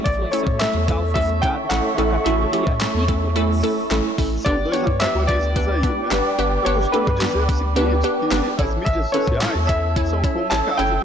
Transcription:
<<
  \new Staff \with { instrumentName = "Flute section" } { \time 4/4 \key a \mixolydian \tempo 4 = 109 <a' cis'' e'' cis'''>1~ | <a' cis'' e'' cis'''>1 | <b' g''>1~ | <b' g''>2.~ <b' g''>8 <e'' e'''>8~ |
<e'' e'''>1 | }
  \new Staff \with { instrumentName = "Grand piano" } { \time 4/4 \key a \mixolydian d''8 cis''8 e''4 e''8 g''8 fis''4 | e''4 r2. | d''8 cis''8 e''8 d''2~ d''8 | cis''8 b'2 r4. |
e''8 cis''4 e''4. a''8 g''8 | }
  \new Staff \with { instrumentName = "Synth pluck" } { \time 4/4 \key a \mixolydian <a cis' e' a'>8 <a cis' e' a'>8 <a cis' e' a'>8 <a cis' e' a'>8 <a cis' e' a'>8 <a cis' e' a'>8 <a cis' e' a'>8 <a cis' e' a'>8 | <a cis' e' fis'>8 <a cis' e' g'>8 <a cis' e' a'>8 <a cis' e' a'>8 <a cis' e' a'>8 <a cis' e' a'>8 <a cis' e' a'>8 <a cis' e' a'>8 | <b d' g' b'>8 <b d' g' b'>8 <b d' g' b'>8 <b d' g' b'>8 <b d' g' b'>8 <b d' g' b'>8 <b d' g' b'>8 <b d' g' b'>8 | <b d' g' b'>8 <b d' g' a'>8 <b d' g' b'>8 <b d' g' b'>8 <b d' g' b'>8 <b d' g' b'>8 <b d' g' b'>8 <cis' e' a' cis''>8~ |
<cis' e' a' cis''>8 <cis' e' a' b'>8 <cis' e' a' cis''>8 <cis' e' a' cis''>8 <cis' e' a' cis''>8 <cis' e' a' cis''>8 <cis' e' a' cis''>8 <cis' e' a' cis''>8 | }
  \new Staff \with { instrumentName = "Sub bass" } { \clef bass \time 4/4 \key a \mixolydian a,,8 r16 a,8 e,4.~ e,16 a,,16 r16 a,,8 | a,,8 r16 a,8 e,4.~ e,16 a,,16 r16 a,,8 | g,,8 r16 g,8 d,4.~ d,16 g,,16 r16 g,,8 | g,,8 r16 g,8 d,4.~ d,16 g,,16 r16 a,,8 |
a,,8 r16 a,8 e,4.~ e,16 a,,16 r16 fis,,8 | }
  \new DrumStaff \with { instrumentName = "Drums" } \drummode { \time 4/4 <hh bd>8 hh16 bd16 <hc hh sn>8 <hh bd>8 <hh bd>8 <hh bd>8 <hc hh sn>8 hh8 | hh8 hh16 bd16 <hc hh sn>8 <hh bd>8 hh8 hh8 <hc hh sn>8 <hho bd>8 | <hh bd>8 hh16 bd16 <hc hh sn>8 <hh bd>8 <hh bd>8 <hh bd>8 <hc hh sn>8 hh8 | hh8 hh16 bd16 <hc hh sn>8 <hh bd>8 hh8 hh8 <hc hh sn>8 <hh bd>8 |
<hh bd>8 hh16 bd16 <hc hh sn>8 <hh bd>8 <hh bd>8 <hh bd>8 <hc hh sn>8 hh8 | }
>>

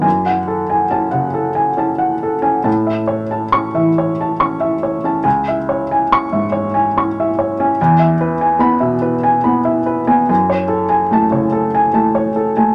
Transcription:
<<
  \new Staff \with { instrumentName = "Felt piano" } { \time 3/4 \key fis \minor \tempo 4 = 71 << { r4 a''8 r4. | r4 cis'''8 r4. | r4 cis'''8 r4. | r4 b''8 r4. |
r4 a''8 r4. | } \\ { gis''16 fis''16 a'16 gis''8 fis''16 a'16 gis''16 a''16 fis''16 a'16 gis''16 | a''16 e''16 cis''16 a''8 e''16 cis''16 a''16 cis'''16 e''16 cis''16 a''16 | gis''16 e''16 cis''16 gis''8 e''16 cis''16 gis''16 cis'''16 e''16 cis''16 gis''16 | gis''16 e''16 b'16 gis''8 e''16 b'16 gis''16 b''16 e''16 b'16 gis''16 |
gis''16 cis''16 a'16 gis''8 cis''16 a'16 gis''16 a''16 cis''16 a'16 gis''16 | } >> }
  \new Staff \with { instrumentName = "Felt piano" } { \time 3/4 \key fis \minor fis,4 cis'16 cis8 r16 cis'8 r16 cis'16 | a,4 cis'16 e8 r16 cis'8 r16 cis'16 | cis,4 cis'16 gis,8 r16 cis'8 r16 cis'16 | e,4 b16 b,8 r16 b8 r16 b16 |
fis,4 a16 cis8 r16 a8 r16 a16 | }
>>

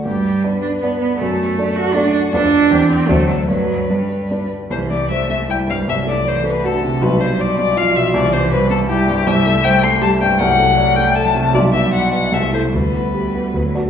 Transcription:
<<
  \new Staff \with { instrumentName = "Violin" } { \time 3/4 \key g \major \tempo 4 = 157 g'4 b'2 | a'2 fis'4 | a'4 g'4 a'4 | b'2~ b'8 r8 |
\key c \major c''8 d''8 e''8 e''8 g''8 f''8 | e''8 d''8 c''8 b'8 a'4 | b'8 c''8 d''8 d''8 f''8 e''8 | d''8 c''8 b'8 a'8 g'4 |
\key g \major e''4 g''8 c'''8 a''8 g''8 | fis''4. g''8 a''4 | d''8 e''8 fis''8 fis''8 e''8 c''8 | b'2~ b'8 r8 | }
  \new Staff \with { instrumentName = "Grand piano" } { \time 3/4 \key g \major g,4 <b d' d''>4 <b d' d''>4 | fis,4 <a d' d''>4 <a d' d''>4 | <f, g d' b'>4 <e, g c' c''>4 <d, fis d' c''>4 | g,4 <g d' b'>4 <g d' b'>4 |
\key c \major c,8 g8 c''8 g8 e'8 g,8 | c,8 a8 d''8 a8 fis'8 c8 | b,,8 g8 d''8 g8 f'8 b,8 | c,8 g8 c''8 g8 e'8 g,8 |
\key g \major c,8 a8 c''8 a8 g'8 g,8 | c,8 a8 d''8 a8 a'8 c8 | b,,8 b8 d''8 b8 c,8 <e' a'>8 | d,8 b8 g'8 b8 d,8 <d' fis'>8 | }
  \new Staff \with { instrumentName = "Cello" } { \clef bass \time 3/4 \key g \major g4. d'8 b8 b8 | a4. fis'8 d'8 d'8 | d'4. c'8 a8 fis8 | fis4 g4. r8 |
\key c \major e4 a4 g4 | fis4 e4 d4 | g2 f4 | e4 g4 g4 |
\key g \major g4 g4 g4 | fis2 fis4 | g2 a4 | g2 fis8 r8 | }
>>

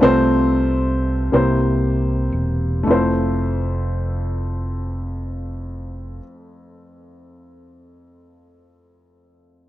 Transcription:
<<
  \new Staff \with { instrumentName = "Grand piano" } { \time 6/8 \key f \major \tempo 4. = 35 << { d''16 r2 r8. | r2. | r2. | } \\ { <c a c' f' c''>4. <c bes e' g' c''>4. | <f, a e' f' c''>2.~ | <f, a e' f' c''>2. | } >> }
  \new Staff \with { instrumentName = "Fingered electric bass" } { \clef bass \time 6/8 \key f \major c,4. c,4 e,,8 | f,,2.~ | f,,2. | }
>>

